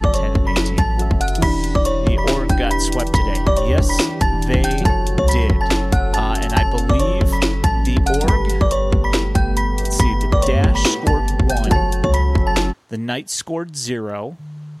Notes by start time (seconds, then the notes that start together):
Already playing: F#3 C#4 F#4 A4 C#5
0.04 F#1 D5 D6, kick
0.14 C#5 C#6, closed hi-hat
0.35 F#1, kick
0.47 B5 B6
0.57 snare, closed hi-hat
0.78 A1 A5 A6, kick, closed hi-hat
0.97 F#3 F#4 A4, closed hi-hat
1.02 E5
1.11 F#1, kick
1.21 F#5 F#6, closed hi-hat, open hi-hat
1.28 closed hi-hat
1.35 E3, closed hi-hat
1.41 E1 E3 D4 E4 G4 B5 B6, kick, closed hi-hat, crash
1.47 D4
1.64 closed hi-hat
1.75 E1 D5 D6, kick
1.85 C#5 C#6, closed hi-hat
2.07 E1, kick
2.18 B5 B6
2.28 D1, snare, closed hi-hat
2.39 E1
2.49 E1 G5 G6, kick, closed hi-hat
2.71 B5 B6, closed hi-hat
2.92 closed hi-hat
3.00 closed hi-hat
3.07 closed hi-hat
3.14 E1 B5 B6, kick, closed hi-hat
3.35 closed hi-hat
3.47 E1 D5 D6, kick
3.57 C#5 C#6, closed hi-hat
3.68 E2
3.78 E1, kick
3.89 B5 B6
4.00 snare, closed hi-hat
4.21 E1 A5 A6, kick, closed hi-hat
4.42 closed hi-hat
4.54 E1, kick
4.64 G5 G6, closed hi-hat, open hi-hat
4.71 closed hi-hat
4.78 F#3, closed hi-hat
4.84 F#1 F#3 C#4 F#4 A4 A5 A6, kick, closed hi-hat
4.89 C#5
5.07 closed hi-hat
5.18 C#2 C#5 C#6, kick
5.28 B5 B6, closed hi-hat
5.50 F#1, kick
5.61 A5 A6
5.71 snare, closed hi-hat
5.92 F#1 F#5 F#6, kick, closed hi-hat
6.14 A5 A6, closed hi-hat
6.35 closed hi-hat
6.42 closed hi-hat
6.50 closed hi-hat
6.57 F#1 A5 A6, kick, closed hi-hat
6.78 closed hi-hat
6.89 F#1 D5 D6, kick
7.00 C#5 C#6, closed hi-hat
7.21 F#1, kick
7.32 B5 B6
7.42 snare, closed hi-hat
7.64 A1 A5 A6, kick, closed hi-hat
7.85 closed hi-hat
7.97 F#1, kick
8.06 F#5 F#6, closed hi-hat, open hi-hat
8.14 closed hi-hat
8.21 G3, closed hi-hat
8.27 G1 A3 B3 G4 A4 B5 B6, kick, closed hi-hat
8.32 B4
8.49 closed hi-hat
8.61 G1 D5 D6, kick
8.71 C#5 C#6, closed hi-hat
8.92 G1, kick
9.04 B5 B6
9.14 F#1, snare, closed hi-hat
9.25 G1
9.35 G1 G5 G6, kick, closed hi-hat
9.57 B5 B6, closed hi-hat
9.78 closed hi-hat
9.85 closed hi-hat
9.92 closed hi-hat
10.00 G1 B5 B6, kick, closed hi-hat
10.21 closed hi-hat
10.32 G1 D5 D6, kick
10.42 C#5 C#6, closed hi-hat
10.54 G2
10.64 G1, kick
10.75 B5 B6
10.85 snare, closed hi-hat
11.07 G1 A5 A6, kick, closed hi-hat
11.28 closed hi-hat
11.40 G1, kick
11.49 G5 G6, closed hi-hat, open hi-hat
11.57 closed hi-hat
11.64 F#3, closed hi-hat
11.70 F#1 F#3 C#4 F#4 A4 A5 A6, kick, closed hi-hat
11.76 C#5
11.92 closed hi-hat
12.04 C#2 C#5 C#6, kick
12.14 B5 B6, closed hi-hat
12.35 F#1, kick
12.47 A5 A6
12.57 snare, closed hi-hat